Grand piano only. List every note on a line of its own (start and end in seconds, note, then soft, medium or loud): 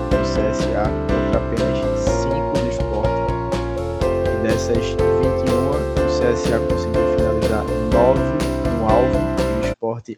0.00 0.14 D3 medium
0.00 0.14 A3 loud
0.00 0.11 C4 loud
0.00 0.12 D4 loud
0.00 0.14 F4 loud
0.00 0.14 G4 loud
0.00 0.13 C5 loud
0.11 0.81 C3 medium
0.11 0.31 G3 loud
0.11 0.31 C4 medium
0.11 0.32 D4 medium
0.11 0.32 E4 loud
0.11 0.32 C5 loud
0.35 0.55 G3 loud
0.35 0.56 C4 medium
0.35 0.56 D4 medium
0.35 0.56 E4 medium
0.35 0.56 C5 loud
0.59 0.80 G3 medium
0.59 0.80 C4 medium
0.59 0.80 D4 medium
0.59 0.81 E4 medium
0.59 0.81 C5 medium
0.84 1.04 G3 medium
0.84 1.04 C4 medium
0.84 1.05 D4 medium
0.84 1.05 E4 medium
0.84 1.05 A4 medium
1.09 1.29 G3 loud
1.09 1.29 C4 loud
1.09 1.29 D4 loud
1.09 1.30 E4 medium
1.09 1.30 C5 loud
1.33 1.53 G3 medium
1.33 1.53 C4 medium
1.33 1.53 D4 medium
1.33 1.54 E4 medium
1.33 1.54 C5 medium
1.58 1.78 G3 loud
1.58 1.78 C4 medium
1.58 1.78 D4 medium
1.58 1.78 E4 medium
1.58 1.79 C5 loud
1.82 2.02 G3 medium
1.82 2.03 C4 medium
1.82 2.03 D4 medium
1.82 2.03 E4 medium
1.82 2.03 C5 medium
2.07 2.76 A#2 medium
2.07 2.27 C#4 loud
2.07 2.27 F4 loud
2.07 2.28 A#4 loud
2.30 2.51 C#4 medium
2.30 2.51 F4 medium
2.30 2.52 A#4 loud
2.54 2.75 C#4 medium
2.54 2.75 F4 medium
2.54 2.76 A#4 medium
2.79 2.99 C#4 medium
2.79 3.00 F4 medium
2.79 3.00 A#4 medium
3.03 3.24 C#4 loud
3.03 3.24 F4 medium
3.03 3.25 A#4 loud
3.27 3.48 C#4 medium
3.27 3.48 F4 medium
3.27 3.49 C#5 medium
3.52 3.72 C#4 loud
3.52 3.72 F4 medium
3.52 3.73 C#5 loud
3.76 3.97 C#4 medium
3.76 3.97 F4 medium
3.76 3.98 A4 medium
4.00 4.21 A3 loud
4.00 4.21 C4 medium
4.00 4.21 F4 loud
4.00 4.21 G4 loud
4.00 4.22 C5 loud
4.24 4.45 A3 medium
4.24 4.45 C4 medium
4.24 4.46 F4 medium
4.24 4.46 G4 medium
4.24 4.46 C5 loud
4.49 4.70 A3 medium
4.49 4.70 C4 medium
4.49 4.70 F4 medium
4.49 4.70 G4 medium
4.49 4.71 C5 medium
4.74 4.94 A3 medium
4.74 4.94 C4 medium
4.74 4.95 F4 medium
4.74 4.95 G4 medium
4.74 4.95 C5 medium
4.98 5.18 A3 loud
4.98 5.19 C4 loud
4.98 5.19 F4 loud
4.98 5.19 G4 medium
4.98 5.19 A4 loud
5.23 5.43 A3 medium
5.23 5.43 C4 medium
5.23 5.44 F4 medium
5.23 5.44 G4 medium
5.23 5.44 C5 medium
5.47 5.67 A3 loud
5.47 5.68 C4 medium
5.47 5.68 F4 medium
5.47 5.68 G4 medium
5.47 5.68 C5 loud
5.72 5.92 A3 medium
5.72 5.92 C4 medium
5.72 5.92 F4 medium
5.72 5.93 G4 medium
5.72 5.93 C5 medium
5.96 6.66 D3 medium
5.96 6.16 A3 loud
5.96 6.16 C4 medium
5.96 6.17 D4 loud
5.96 6.17 F4 medium
5.96 6.17 C5 loud
6.20 6.40 A3 loud
6.20 6.41 C4 medium
6.20 6.41 D4 medium
6.20 6.41 F4 medium
6.20 6.41 C5 loud
6.44 6.65 A3 medium
6.44 6.65 C4 medium
6.44 6.65 D4 medium
6.44 6.65 F4 medium
6.44 6.66 C5 medium
6.69 6.89 A3 medium
6.69 6.90 C4 medium
6.69 6.90 D4 medium
6.69 6.90 F4 medium
6.69 6.90 C5 medium
6.94 7.14 A3 loud
6.94 7.14 C4 loud
6.94 7.14 D4 loud
6.94 7.15 F4 loud
6.94 7.15 C5 loud
7.19 7.38 A3 medium
7.19 7.39 C4 medium
7.19 7.39 D4 medium
7.19 7.39 F4 medium
7.19 7.39 C5 loud
7.43 7.63 A3 loud
7.43 7.63 C4 medium
7.43 7.63 D4 medium
7.43 7.63 F4 medium
7.43 7.63 C5 loud
7.67 7.87 A3 medium
7.67 7.87 C4 medium
7.67 7.87 D4 medium
7.67 7.88 F4 medium
7.67 7.88 C5 loud
7.91 8.61 C3 medium
7.91 8.11 G3 loud
7.91 8.12 C4 loud
7.91 8.12 D4 medium
7.91 8.12 E4 medium
7.91 8.12 C5 loud
8.16 8.36 G3 medium
8.16 8.36 C4 medium
8.16 8.36 D4 medium
8.16 8.36 E4 medium
8.16 8.36 C5 loud
8.40 8.60 G3 medium
8.40 8.60 C4 medium
8.40 8.61 D4 medium
8.40 8.61 E4 medium
8.40 8.61 C5 medium
8.64 8.84 G3 medium
8.64 8.84 C4 medium
8.64 8.85 D4 medium
8.64 8.85 E4 medium
8.64 8.85 C5 medium
8.88 9.08 G3 loud
8.88 9.09 C4 loud
8.88 9.09 D4 loud
8.88 9.09 E4 loud
8.88 9.09 C5 loud
9.13 9.33 G3 medium
9.13 9.33 C4 medium
9.13 9.33 D4 medium
9.13 9.33 E4 medium
9.13 9.34 C5 loud
9.38 9.58 G3 medium
9.38 9.58 C4 medium
9.38 9.58 D4 medium
9.38 9.58 E4 medium
9.38 9.58 C5 loud
9.62 9.74 G3 medium
9.62 9.74 C4 medium
9.62 9.74 D4 medium
9.62 9.74 E4 medium
9.62 9.74 D5 medium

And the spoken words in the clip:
do CSA contra apenas 5 do esporte e dessas 21, o CSA conseguiu finalizar 9 no alvo e o esporte